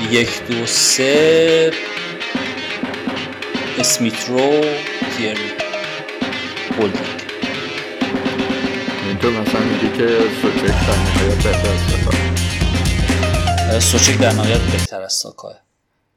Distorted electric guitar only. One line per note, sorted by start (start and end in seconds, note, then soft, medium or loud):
0.27 0.33 G#3 medium
0.52 0.57 F3 medium
0.65 0.69 F3 medium
0.76 0.88 D#3 medium
0.89 1.36 G#3 medium
1.48 1.61 D#4 medium
1.72 1.85 G#3 medium
1.86 1.96 G#3 medium
1.97 2.09 F3 medium
2.21 2.33 A#3 medium
2.34 2.44 D#3 medium
2.45 2.50 C4 medium
2.58 2.68 D#4 medium
2.69 2.74 G#3 medium
3.17 3.23 D#3 medium
3.55 3.65 A#3 medium
3.66 3.78 D3 medium
3.79 3.89 D3 medium
4.14 4.19 G3 medium
4.38 4.44 D#3 medium
4.52 4.56 D#3 medium
4.62 4.75 D3 medium
4.76 5.23 G3 medium
5.35 5.48 D4 medium
5.59 5.71 G3 medium
5.73 5.83 G3 medium
5.84 5.97 D#3 medium
6.21 6.26 G3 medium
6.32 6.45 D4 loud
6.46 6.50 D#4 medium
6.57 6.65 G3 medium
7.05 7.10 D#3 medium
7.43 7.52 A#3 medium
7.53 7.65 D3 medium
7.67 7.77 D3 medium
8.02 8.07 G3 medium
8.26 8.31 D#3 medium
8.39 8.43 D#3 medium
8.50 8.62 D3 loud
8.63 9.10 G3 medium
9.23 9.35 D4 medium
9.47 9.59 G3 medium
9.60 9.70 G3 medium
9.71 9.84 D#3 medium
10.09 10.16 D#3 medium
10.19 10.32 G3 medium
10.33 10.42 D#3 medium
10.43 10.56 D#3 medium
10.81 10.91 F3 loud
10.92 11.01 F3 medium
11.05 11.15 F3 medium
11.16 11.21 D#3 medium
11.40 11.88 A#3 loud
11.88 12.01 G#3 loud
12.12 12.25 A#3 medium
12.37 12.50 F3 medium
12.50 12.57 G#3 medium
12.61 12.74 D#4 medium
12.74 12.79 C4 medium
12.85 12.98 G#3 loud
12.99 13.33 D#3 medium
13.34 13.47 D#3 medium
13.82 13.91 D#4 medium
13.95 14.06 G#3 loud
14.44 14.67 F3 medium
14.68 14.78 F3 loud
14.79 14.86 F3 medium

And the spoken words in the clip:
یک دو سه اسمیترو تیرنی. هولدینگ. یعنی تو مثلا میگی که سوچک در نهایت بهتر از ساکا. سوچک در نهایت بهتر از ساکا.